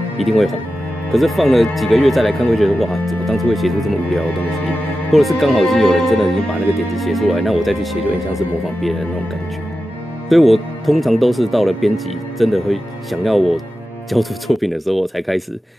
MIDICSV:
0, 0, Header, 1, 5, 480
1, 0, Start_track
1, 0, Key_signature, -5, "minor"
1, 0, Tempo, 1117318
1, 271, Time_signature, 4, 2, 24, 8
1, 1707, Tempo, 1176471
1, 3627, Tempo, 1260504
1, 5067, Tempo, 1363636
1, 5806, End_track
2, 0, Start_track
2, 0, Title_t, "Cello"
2, 0, Program_c, 0, 42
2, 0, Note_on_c, 0, 70, 56
2, 278, Note_on_c, 0, 69, 68
2, 285, Note_off_c, 0, 70, 0
2, 1232, Note_off_c, 0, 69, 0
2, 1235, Note_on_c, 0, 69, 65
2, 1699, Note_off_c, 0, 69, 0
2, 1709, Note_on_c, 0, 69, 68
2, 2186, Note_off_c, 0, 69, 0
2, 2192, Note_on_c, 0, 70, 71
2, 2665, Note_off_c, 0, 70, 0
2, 2672, Note_on_c, 0, 70, 52
2, 3137, Note_off_c, 0, 70, 0
2, 3147, Note_on_c, 0, 72, 57
2, 3629, Note_on_c, 0, 69, 46
2, 3634, Note_off_c, 0, 72, 0
2, 4101, Note_off_c, 0, 69, 0
2, 4105, Note_on_c, 0, 70, 38
2, 4575, Note_off_c, 0, 70, 0
2, 4587, Note_on_c, 0, 70, 34
2, 5532, Note_off_c, 0, 70, 0
2, 5551, Note_on_c, 0, 65, 46
2, 5806, Note_off_c, 0, 65, 0
2, 5806, End_track
3, 0, Start_track
3, 0, Title_t, "Cello"
3, 0, Program_c, 1, 42
3, 0, Note_on_c, 1, 58, 61
3, 278, Note_on_c, 1, 60, 64
3, 285, Note_off_c, 1, 58, 0
3, 759, Note_off_c, 1, 60, 0
3, 766, Note_on_c, 1, 60, 64
3, 1004, Note_on_c, 1, 58, 53
3, 1011, Note_off_c, 1, 60, 0
3, 1238, Note_on_c, 1, 57, 67
3, 1245, Note_off_c, 1, 58, 0
3, 1712, Note_on_c, 1, 60, 68
3, 1718, Note_off_c, 1, 57, 0
3, 2191, Note_off_c, 1, 60, 0
3, 2194, Note_on_c, 1, 63, 72
3, 2440, Note_on_c, 1, 61, 55
3, 2446, Note_off_c, 1, 63, 0
3, 2679, Note_on_c, 1, 63, 70
3, 2685, Note_off_c, 1, 61, 0
3, 2912, Note_on_c, 1, 61, 62
3, 2918, Note_off_c, 1, 63, 0
3, 3148, Note_on_c, 1, 60, 64
3, 3154, Note_off_c, 1, 61, 0
3, 3628, Note_off_c, 1, 60, 0
3, 3631, Note_on_c, 1, 57, 51
3, 4098, Note_on_c, 1, 58, 41
3, 4104, Note_off_c, 1, 57, 0
3, 4532, Note_off_c, 1, 58, 0
3, 4574, Note_on_c, 1, 61, 48
3, 5062, Note_on_c, 1, 60, 38
3, 5067, Note_off_c, 1, 61, 0
3, 5535, Note_off_c, 1, 60, 0
3, 5537, Note_on_c, 1, 58, 33
3, 5806, Note_off_c, 1, 58, 0
3, 5806, End_track
4, 0, Start_track
4, 0, Title_t, "Cello"
4, 0, Program_c, 2, 42
4, 31, Note_on_c, 2, 49, 75
4, 273, Note_on_c, 2, 51, 92
4, 279, Note_off_c, 2, 49, 0
4, 1236, Note_off_c, 2, 51, 0
4, 1239, Note_on_c, 2, 53, 80
4, 1595, Note_on_c, 2, 49, 79
4, 1601, Note_off_c, 2, 53, 0
4, 1711, Note_off_c, 2, 49, 0
4, 1713, Note_on_c, 2, 51, 97
4, 2202, Note_on_c, 2, 60, 110
4, 2208, Note_off_c, 2, 51, 0
4, 2685, Note_on_c, 2, 58, 80
4, 2691, Note_off_c, 2, 60, 0
4, 3153, Note_off_c, 2, 58, 0
4, 3157, Note_on_c, 2, 56, 63
4, 3392, Note_on_c, 2, 54, 57
4, 3398, Note_off_c, 2, 56, 0
4, 3634, Note_on_c, 2, 53, 65
4, 3640, Note_off_c, 2, 54, 0
4, 3867, Note_on_c, 2, 51, 54
4, 3873, Note_off_c, 2, 53, 0
4, 4103, Note_off_c, 2, 51, 0
4, 4107, Note_on_c, 2, 51, 61
4, 4586, Note_on_c, 2, 49, 44
4, 4591, Note_off_c, 2, 51, 0
4, 5789, Note_off_c, 2, 49, 0
4, 5806, End_track
5, 0, Start_track
5, 0, Title_t, "Cello"
5, 0, Program_c, 3, 42
5, 0, Note_on_c, 3, 46, 51
5, 255, Note_off_c, 3, 46, 0
5, 276, Note_on_c, 3, 41, 52
5, 2181, Note_off_c, 3, 41, 0
5, 2197, Note_on_c, 3, 42, 64
5, 3151, Note_on_c, 3, 39, 53
5, 3157, Note_off_c, 3, 42, 0
5, 3625, Note_off_c, 3, 39, 0
5, 3628, Note_on_c, 3, 41, 54
5, 4099, Note_on_c, 3, 46, 40
5, 4105, Note_off_c, 3, 41, 0
5, 5806, Note_off_c, 3, 46, 0
5, 5806, End_track
0, 0, End_of_file